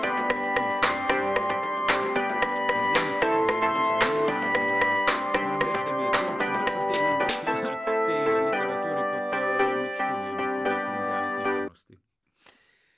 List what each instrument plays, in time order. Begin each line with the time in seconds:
0.03 sub bass G1, synth keys G3 B3 D4 G4, brass ensemble G4 D5 B5, kick, shaker
0.17 high conga, shaker
0.30 sub bass G1, kick, cross-stick, shaker
0.43 shaker
0.56 cross-stick, shaker
0.70 shaker
0.83 sub bass C2, synth keys G3 C4 D4 G4, brass ensemble C6, cross-stick, clap, high conga, low conga, shaker
0.96 shaker
1.09 sub bass C2, synth keys G3 C4 D4 G4, kick, cross-stick, low conga, shaker
1.23 shaker
1.36 cross-stick, high conga, shaker
1.49 sub bass B1, synth keys G3 C4 D4 G4, kick, mid tom, shaker
1.63 low conga, shaker
1.77 high conga, shaker
1.89 sub bass A1, synth keys G3 C4 D4 G4, kick, cross-stick, clap, mid tom, low conga, shaker
2.03 high conga, shaker
2.15 sub bass G1, synth keys G3 B3 D4 G4, brass ensemble D5 B5, kick, shaker
2.30 high conga, shaker
2.42 kick, cross-stick, shaker
2.56 shaker
2.69 sub bass B1, cross-stick, shaker
2.83 shaker
2.95 sub bass E1, synth keys G3 B3 D4 G4, kick, cross-stick, clap, high conga, low conga, shaker
3.09 shaker
3.22 sub bass A1, synth keys A3 C4 E4 A4, brass ensemble A4 E5 C6, kick, cross-stick, low conga, shaker
3.36 shaker
3.48 cross-stick, high conga, shaker
3.62 sub bass C2, synth keys A3 C4 E4 A4, mid tom, shaker
3.75 low conga, shaker
3.89 high conga, shaker
4.01 sub bass A1, synth keys A3 C4 E4 A4, kick, cross-stick, clap, mid tom, low conga, shaker
4.15 high conga, shaker
4.28 sub bass G1, synth keys G3 B3 D4 G4, brass ensemble G4 D5 B5, kick, shaker
4.42 high conga, shaker
4.55 sub bass G1, kick, cross-stick, shaker
4.68 shaker
4.81 cross-stick, shaker
4.95 shaker
5.07 sub bass C2, synth keys G3 C4 D4 G4, brass ensemble C6, cross-stick, clap, high conga, low conga, shaker
5.21 shaker
5.34 sub bass C2, synth keys G3 C4 D4 G4, kick, cross-stick, low conga, shaker
5.48 shaker
5.61 cross-stick, open hi-hat, high conga, shaker
5.74 sub bass B1, synth keys G3 C4 D4 G4, kick, mid tom, shaker
5.87 low conga, shaker
6.01 high conga, shaker
6.13 sub bass A1, synth keys G3 C4 D4 G4, kick, cross-stick, clap, mid tom, low conga, shaker
6.28 high conga, shaker
6.40 sub bass G1, synth keys G3 B3 D4 G4, brass ensemble D5 B5, kick, shaker
6.54 high conga, shaker
6.67 kick, cross-stick, open hi-hat, shaker
6.81 shaker
6.93 sub bass B1, snare, shaker
7.07 mid tom, shaker
7.20 sub bass E1, synth keys G3 B3 D4 G4, high conga, low conga, shaker
7.29 snare
7.34 shaker
7.46 synth keys A3 C4 E4 A4, brass ensemble C4 A4 E5
7.87 synth keys A3 C4 E4 A4
8.26 synth keys A3 C4 E4 A4
8.52 synth keys G3 B3 D4 G4, brass ensemble B3 G4 D5
9.32 synth keys G3 C4 D4 G4, brass ensemble C4
9.59 synth keys G3 C4 D4 G4
9.99 synth keys G3 C4 D4 G4
10.38 synth keys G3 C4 D4 G4
10.65 synth keys G3 B3 D4 G4, brass ensemble B3 D5
11.45 synth keys G3 B3 D4 G4